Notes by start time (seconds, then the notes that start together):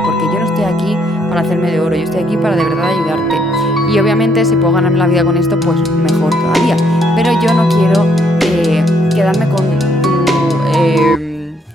Already playing: E3 G#3 F#4 B4 E5 G#5
0.04 B5
1.90 C#3 E4 B4 C#5 B5
2.60 C#6
2.83 B5
3.30 A#5
3.53 B5
3.76 D#5 C#6
5.62 E3 G#3 F#4 E5 G#5, closed hi-hat
5.85 E3, closed hi-hat
6.09 G#3, closed hi-hat
6.31 E4 B5, closed hi-hat
6.55 E3 A#5, snare, closed hi-hat
6.78 closed hi-hat
7.01 F#4 G#5, closed hi-hat
7.25 F#4 A#5, closed hi-hat
7.47 E3 G#4 B5, closed hi-hat
7.71 E3, closed hi-hat
7.94 G#3, closed hi-hat
8.18 E4, closed hi-hat
8.41 E3, snare, closed hi-hat
8.64 closed hi-hat
8.87 F#4, closed hi-hat
9.11 F#4, closed hi-hat
9.34 C#3 E4 C#5 B5, closed hi-hat
9.58 C#3, closed hi-hat
9.80 B3, closed hi-hat
10.04 C#4 C#6, closed hi-hat
10.27 C#3 B5, snare, closed hi-hat
10.50 closed hi-hat
10.74 E4 A#5, closed hi-hat
10.96 E4 B5, closed hi-hat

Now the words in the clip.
porque yo no estoy aquí para hacerme de oro, yo estoy aquí para de verdad ayudarte. Y obviamente si puedo ganarme la vida con esto, pues mejor todavía. Pero yo no quiero eh, quedarme con tu eh,